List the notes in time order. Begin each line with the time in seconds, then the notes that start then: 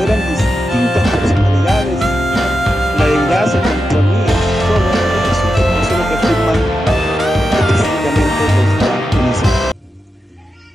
Already playing: C3 F3
0.05 C2 G3 C4 F4 G4 A5, kick
0.38 C2 C3 F3 C4 F4 G4 A#5, kick, open hi-hat
0.69 A#2 F4 A5
1.04 C2 F3 C4 F4 G4, snare, open hi-hat
1.35 G2 F4, kick
1.67 C2 C3 F3 C4 F4 G4 G5, kick, open hi-hat
2.00 C2 F3 F5, kick
2.32 C2 F3 C4 F4 G4, snare, open hi-hat
2.65 C2 G3 C4 F4 G4, kick
2.97 C2 C3 F3 C4 F4 G4, kick, open hi-hat
3.15 A4
3.28 A#2 F4 C5
3.49 snare
3.61 C2 F3 C4 F4 G4 C5, snare, open hi-hat
3.93 G2 F4
4.25 F1 F2 C3 F3 A3 C4 F4 A4 C5, kick, crash
4.51 C5
4.60 F1 D5, ride
4.76 kick
4.90 F1 F3 A3 C4 F4 A4 C5, snare, ride
5.22 F1 F3 A3 C4 F4 A4, ride
5.38 muted overdriven electric guitar stroke
5.56 F1 F3 A3 C4 F4 A4 C5 E5, kick, ride
5.72 A3 C4 F4
5.87 F1 F3 A3 C4 F4 A4 F5, ride
6.04 muted overdriven electric guitar stroke
6.19 A1 F3 A3 C4 F4 A4 C5, ride
6.23 A4, snare
6.32 E5
6.51 D2 F3 A3 C4 F4, kick, ride
6.68 A3 C4 F4
6.84 D#2 D#3 A#3 D#4 G4 A#4 D#5, kick, ride
6.88 D#4 G4 A5
7.19 G5, ride
7.35 kick
7.49 D#2 D#3 A#3 D#4 G4 A#4 D#5, snare, ride
7.53 G4
7.65 F5
7.80 D#2 D#3 A#3 D#4 G4 A#5, ride
7.86 A#3 D#4
7.97 muted overdriven electric guitar stroke
8.16 D#2 D#3 A#3 D#4 G4 A#4 D5, kick, ride
8.30 A#3 D#4 G4
8.45 G2 D#3 A#3 D#4 G4, ride
8.49 A#3 D#4
8.63 muted overdriven electric guitar stroke
8.78 C3 D#3 A#3 D#4 G4 A#4 D#5, snare, ride
9.12 B1 D#3 A#3 D#4 G4, kick, ride
9.27 D#4 G4
9.31 A#3
9.43 C2 C3 E3 G3 C4 E4 G4 C5 E5, kick, crash
9.47 E4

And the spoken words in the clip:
eran distintas personalidades. La deidad se componía solo de Jesús. Eso es lo que afirman específicamente los de la unicidad.